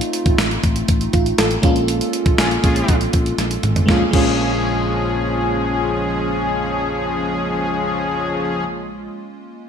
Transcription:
Already playing: A3 C4 D#4 F4
0.01 closed hi-hat
0.13 closed hi-hat
0.26 A1, kick, closed hi-hat
0.38 A1, snare, closed hi-hat
0.51 closed hi-hat
0.63 A1, kick, closed hi-hat
0.76 closed hi-hat
0.88 A1, kick, closed hi-hat
1.01 closed hi-hat
1.13 A1 F4, kick, closed hi-hat
1.26 closed hi-hat
1.38 A1 F4 A4, snare, closed hi-hat
1.51 closed hi-hat
1.62 A#1 G#3 A#3 C#4 F4, kick, closed hi-hat
1.76 closed hi-hat
1.88 closed hi-hat
2.01 closed hi-hat
2.13 closed hi-hat
2.26 A#1, kick, closed hi-hat
2.38 A#1 C#4 F4 G#4, snare, closed hi-hat
2.51 closed hi-hat
2.63 A#1 C#4 F4 G#4, kick, closed hi-hat
2.76 closed hi-hat
2.88 A#1, kick, closed hi-hat
3.01 closed hi-hat
3.13 A#1, kick, closed hi-hat
3.26 closed hi-hat
3.38 A#1, snare, closed hi-hat
3.51 closed hi-hat
3.63 G#1, closed hi-hat, mid tom
3.76 closed hi-hat, floor tom
3.86 A#1 F3 G#3 A#3 C#4 G#4, kick, snare
3.91 F4
4.11 A#1 F3 G#3 A#3 C#4 G#4, kick, crash
4.16 F4

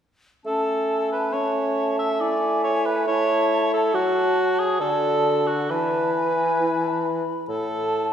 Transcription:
0.44 A3 C#4 A4 A5
1.12 B4
1.33 C#4 C#5 A5
1.99 E5
2.20 E4 D5 G#5
2.63 C#5
2.86 B4
3.07 E4 C#5 A5
3.74 A4
3.94 F#3 F#4 A5
4.59 G#4
4.80 D3 F#4 A4 A5
5.47 F#4
5.70 E3 E4 B4 A5
6.17 G#5
6.60 E4
6.83 A5
7.05 B5
7.48 A2 E4 A4 A5

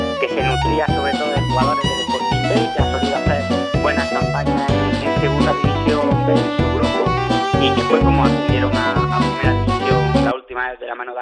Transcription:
Already playing: E2 F#3 A#3 C#4 D5
0.17 C#5
0.28 F#3 A#3 E4 B4
0.38 C#2 G5
0.51 F#5
0.62 F#3 A#3 E4 A#5
0.87 E2 G3 B3 E4 G5, kick, snare
1.12 F#5, snare
1.24 G3 B3 E4
1.36 B1 B5, kick
1.49 A#5, snare
1.61 G3 B3 C#4 C#6, snare
1.83 E2 G3 B3 E4 B5, kick
1.97 snare
2.08 A#5, snare
2.14 B5
2.19 G3 B3 G4 A#5
2.31 B1 F#5, kick, snare
2.43 E5, snare
2.55 G3 B3 E4 G5, snare
2.78 E2 F#3 B3 D#4 F#5, kick
2.91 snare
3.03 snare
3.15 F#3 B3 D#4 E5
3.26 F#2, kick
3.38 snare
3.50 F#3 B3 C#4 D5, snare
3.74 E2 G3 B3 E4 E5, kick
3.86 snare
3.97 snare
4.11 G3 B3 F#4
4.21 D2, kick
4.45 G3 B3 C#4 D4, snare
4.56 snare
4.68 G1 G3 B3 D4, kick, crash
4.92 snare
5.05 G3 B3 E4
5.16 D2, kick
5.39 G3 B3 D4 F#4, snare
5.64 G1 G3 B3 D4 G4, kick
5.75 E4
5.86 D4, snare
6.01 G3 B3 C#4
6.10 B1 C#4, kick
6.34 G3 B3 D4 E4, snare
6.58 E1 G3 B3 D4 E4, kick
6.82 E4, snare
6.94 G3 B3 G4
7.05 B1 F#4, kick
7.17 G4
7.28 G3 B3 E4 G4, snare
7.53 F#1 F#3 A#3 C#4, kick
7.65 snare
7.77 F#4, snare
7.89 F#3 A#3 C#4 B4
8.01 D2 C#4, kick
8.13 snare
8.24 F#3 A#3 C#4 D4, snare
8.48 G1 G3 B3 D4, kick
8.72 E4, snare
8.85 G3 B3 D4
8.96 D2 F#4, kick
9.09 F#4, snare
9.20 G3 B3 D4 E4, snare
9.43 G1 G3 B3 E4, kick
9.67 F#4, snare
9.79 G3 B3 D4 G4
9.91 D2, kick
10.14 G3 B3 C#4, snare

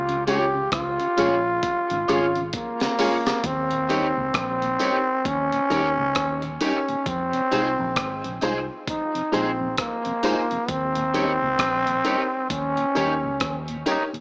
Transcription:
Already playing: C#2 F4
0.09 C#3, closed hi-hat
0.27 G#3 C#4 F4 G4 G#4 C#5, closed hi-hat, tambourine
0.55 C#3
0.72 C#2 F4, kick, cross-stick, closed hi-hat, high woodblock
1.00 C#3, closed hi-hat
1.17 A#1 G#3 C#4 F4 G#4 C#5, closed hi-hat, tambourine
1.63 kick, closed hi-hat
1.90 G#1 C#3, closed hi-hat
2.08 G#1 G#3 C#4 F4 G#4 C#5, closed hi-hat, tambourine, high woodblock
2.35 C#3, closed hi-hat
2.53 A#3, kick, closed hi-hat
2.80 C#3, snare, closed hi-hat
2.98 G#3 C#4 F4 G#4 C#5, open hi-hat, tambourine
3.26 C#3 G#4 C#5, snare, closed hi-hat, high woodblock
3.44 D#2 C4, kick, closed hi-hat
3.71 D#2 A#2, closed hi-hat
3.89 G3 C#4 D#4 G4 A#4 C#5, closed hi-hat, tambourine
4.17 C#2 D#2 A#2
4.34 A#1 C4, kick, cross-stick, closed hi-hat, high woodblock
4.62 D#2 A#2, closed hi-hat
4.79 G3 C#4 D#4 G4 A#4 C#5, closed hi-hat, tambourine
5.25 D#2 C#4, kick, closed hi-hat
5.52 D#2 A#2, closed hi-hat
5.70 D#2 G3 C#4 D#4 G4 A#4 C#5, closed hi-hat, tambourine
5.97 C#2 D#2 A#2
6.15 D#2, kick, cross-stick, closed hi-hat
6.42 D#2 A#2, closed hi-hat
6.61 G3 C#4 D#4 G4 A#4 C#5, closed hi-hat, tambourine
6.88 D#2 A#2, closed hi-hat
7.06 F2 C4, kick, closed hi-hat
7.33 F2 C3, closed hi-hat
7.51 C2 G#3 D#4 F4 G#4 C5, closed hi-hat, tambourine
7.78 A#1 F2 C3
7.96 G#1, kick, cross-stick, closed hi-hat, high woodblock
8.24 A#1 F2 C3, closed hi-hat
8.41 C2 G#3 D#4 F4 G#4 C5, closed hi-hat, tambourine
8.88 D#4, kick, closed hi-hat
9.15 F2 C3, closed hi-hat
9.32 A#1 G#3 C4 D#4 F4 G#4 C5, closed hi-hat, tambourine
9.60 F2 C3
9.77 A#3, kick, cross-stick, closed hi-hat
10.05 F2 C3, closed hi-hat
10.23 G#3 D#4 F4 G#4 C5, closed hi-hat, tambourine
10.51 F2 C3, closed hi-hat
10.68 D#2 C4, kick, closed hi-hat
10.95 D#2 A#2, closed hi-hat
11.14 G3 C#4 D#4 G4 A#4 C#5, closed hi-hat, tambourine
11.42 C#2 D#2 A#2
11.59 A#1, kick, cross-stick, closed hi-hat, high woodblock
11.87 D#2 A#2, closed hi-hat
12.04 G3 C#4 D#4 G4 A#4 C#5, closed hi-hat, tambourine
12.50 D#2 C#4, kick, closed hi-hat
12.77 D#2 A#2, closed hi-hat
12.95 D#2 G3 C#4 D#4 G4 A#4 C#5, closed hi-hat, tambourine
13.23 C#2 D#2 A#2
13.40 D#2, kick, cross-stick, closed hi-hat
13.68 D#2 A#2, closed hi-hat
13.86 G3 C#4 D#4 G4 A#4 C#5, closed hi-hat, tambourine
14.13 D#2 A#2, closed hi-hat

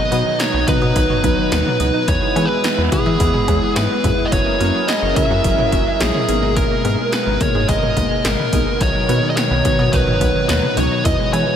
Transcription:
Already playing: B2 F#3 D#4 D#5
0.12 B2 F#3 B3 D#4 F#4 B4, closed hi-hat
0.26 D#3
0.40 D#3 C#5, snare, closed hi-hat
0.54 B1 B3
0.68 F#3 B3 D#4 F#4 B4, kick, closed hi-hat, mid tom
0.82 B2 D#5
0.96 B1 D#3, kick, closed hi-hat
1.10 F#3, mid tom
1.24 B1 F#3 B3 D#4 F#4 B4, kick, closed hi-hat
1.38 D#3
1.52 D#2 D#3 B4, snare, closed hi-hat
1.66 B3, mid tom
1.80 C#2 F#3 B3 D#4 F#4 B4 D#5, closed hi-hat
1.94 D#4
2.08 E2 E3 G#3 B3 E4 C#5, kick, closed hi-hat
2.22 G#3
2.36 E3 G#3 B3 E4 G#4 B4, closed hi-hat, cowbell
2.45 B4
2.50 E3
2.64 E3, snare, closed hi-hat
2.78 E2 B3
2.92 G#3 B3 E4 G#4 B4, kick, closed hi-hat, mid tom
3.06 E3 E5
3.20 E2 E3, kick, closed hi-hat
3.34 G#3, mid tom
3.48 E2 G#3 B3 E4 G#4 C#5, kick, closed hi-hat, cowbell
3.62 E3
3.76 G#2 E3 B4, snare, closed hi-hat
3.90 B3
4.04 F#2 G#3 B3 E4 G#4 B4 E5, kick, closed hi-hat, mid tom
4.18 E4
4.25 D#5
4.32 F#1 F#3 C#4 E4 G#4 A#4 C#5, kick, closed hi-hat
4.46 A#3
4.60 F#2 A#3 C#4 E4 F#4 A#4, closed hi-hat
4.74 F#3
4.88 F#3 D#5, snare, closed hi-hat
5.02 F#1 C#4
5.16 A#3 C#4 E4 F#4 A#4 E5, kick, closed hi-hat, mid tom
5.30 F#2 F#4
5.44 F#1 F#3, kick, closed hi-hat
5.58 A#3, mid tom
5.72 F#1 A#3 C#4 E4 F#4 A#4, kick, closed hi-hat
5.87 F#3
6.00 A#1 F#3 G#4, snare, closed hi-hat
6.14 C#4, mid tom
6.28 G#1 B2 G#3 A#3 B3 D#4 G#4 A#4, closed hi-hat
6.42 D#4
6.57 G#3 A#4, kick, closed hi-hat
6.71 A#3
6.84 G#2 A#3 B3 D#4 G#4 A#4, closed hi-hat
6.99 G#3
7.12 G#3 B4, snare, closed hi-hat
7.27 G#1 B3
7.41 A#3 B3 D#4 G#4 A#4 C#5, kick, closed hi-hat, mid tom
7.55 G#2 G#4
7.69 G#1 G#3 D#5, kick, closed hi-hat
7.83 A#3, mid tom
7.97 G#1 A#3 B3 D#4 G#4 A#4, kick, closed hi-hat
8.11 G#3
8.25 G#1 G#3 A#4, snare, closed hi-hat
8.38 B3, mid tom
8.53 B1 A#3 B3 D#4 G#4 A#4, kick, closed hi-hat
8.67 D#4
8.81 B1 D#3 F#3 C#5, kick, closed hi-hat
8.95 F#3
9.09 B2 F#3 B3 D#4 F#4 B4, closed hi-hat
9.23 D#3
9.30 D#5
9.37 D#3 C#5, snare, closed hi-hat
9.51 B1 B3
9.65 F#3 B3 D#4 F#4 B4, kick, closed hi-hat, mid tom
9.79 B2 D#5
9.93 B1 D#3 B4, kick, closed hi-hat
10.07 F#3, mid tom
10.21 B1 F#3 B3 D#4 F#4 B4, kick, closed hi-hat
10.35 D#3
10.49 D#2 D#3 B4, snare, closed hi-hat
10.63 B3, mid tom
10.77 C#2 F#3 B3 D#4 F#4 B4 C#5 D#5, closed hi-hat
10.91 D#4
11.05 E2 E3 G#3 D#5, kick, closed hi-hat
11.19 G#3
11.33 E3 G#3 B3 E4 G#4 B4 C#5, closed hi-hat, cowbell
11.47 E3

